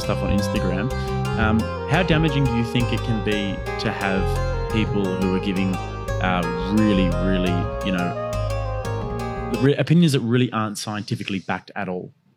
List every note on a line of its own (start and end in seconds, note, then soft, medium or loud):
0.00 0.28 C2 medium
0.00 0.37 C4 medium
0.00 0.86 C5 medium
0.29 0.54 G2 medium
0.38 0.55 E4 medium
0.55 0.88 C2 medium
0.55 0.89 G4 medium
0.90 1.06 C2 medium
0.90 1.28 G4 medium
0.90 1.07 C5 medium
1.07 1.32 C2 medium
1.07 1.24 G4 medium
1.25 1.42 F4 medium
1.25 1.62 G#4 medium
1.32 1.41 G2 medium
1.41 1.91 F2 loud
1.59 1.93 F4 medium
1.59 1.79 C5 loud
1.77 2.12 A#4 loud
1.92 2.09 B1 medium
1.92 2.27 G#4 medium
2.10 2.18 A#1 loud
2.10 2.30 G#4 medium
2.19 2.44 A#1 medium
2.28 2.62 A#4 loud
2.28 2.45 C#5 medium
2.45 2.78 D#2 medium
2.45 2.79 G#4 medium
2.63 2.82 G#4 medium
2.79 3.29 G#1 loud
2.79 2.97 C4 medium
2.79 3.49 G4 medium
2.97 3.31 G4 medium
3.31 3.48 G#1 medium
3.31 3.65 C#5 medium
3.49 3.57 A#1 medium
3.57 3.82 A#1 medium
3.66 4.00 G#3 medium
3.66 4.04 G4 medium
3.83 4.16 A#1 medium
4.01 4.34 C4 medium
4.01 4.37 G#4 medium
4.17 4.67 F1 loud
4.36 4.69 F4 medium
4.36 4.55 C5 medium
4.54 4.86 A#4 loud
4.69 4.86 F1 medium
4.69 5.03 G#4 medium
4.87 4.95 A#1 loud
4.87 5.06 G#4 medium
4.95 5.20 A#1 medium
5.04 5.41 A#4 loud
5.04 5.21 C#5 medium
5.21 5.54 G1 medium
5.21 5.55 G#4 medium
5.40 5.57 G#4 medium
5.55 6.05 G#1 loud
5.55 5.73 C4 medium
5.55 5.98 G4 medium
5.73 6.07 G4 medium
6.08 6.24 G#1 medium
6.08 6.42 C#5 medium
6.25 6.33 A#1 loud
6.34 6.58 A#1 medium
6.43 6.76 G#4 medium
6.43 6.79 A#4 loud
6.60 6.93 A#1 medium
6.77 7.11 C4 medium
6.77 7.13 C5 loud
6.94 7.44 F1 medium
7.11 7.45 F4 medium
7.11 7.47 D#5 loud
7.46 7.63 G#1 loud
7.46 7.80 G#4 medium
7.46 7.63 F5 medium
7.63 7.72 A#1 medium
7.63 7.98 C#5 medium
7.72 7.97 A#1 medium
7.81 7.98 C#5 medium
7.97 8.31 A#1 medium
7.97 8.32 G#4 medium
7.97 8.14 F5 loud
8.15 8.47 D#5 loud
8.33 8.82 G#1 medium
8.33 8.50 C4 medium
8.49 8.84 G4 medium
8.49 8.67 C#5 medium
8.65 8.83 C5 medium
8.83 9.01 G#1 loud
8.83 9.03 A#4 medium
8.83 9.18 C#5 medium
9.01 9.09 A#1 loud
9.01 9.20 G#4 medium
9.10 9.35 A#1 medium
9.19 9.53 G#3 medium
9.19 9.54 G4 loud
9.36 9.66 A#1 medium
9.53 9.66 C4 medium
9.53 9.66 G#4 medium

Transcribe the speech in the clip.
stuff on Instagram. Um, how damaging do you think it can be to have people who are giving uh, really, really, you know, re- opinions that really aren't scientifically backed at all?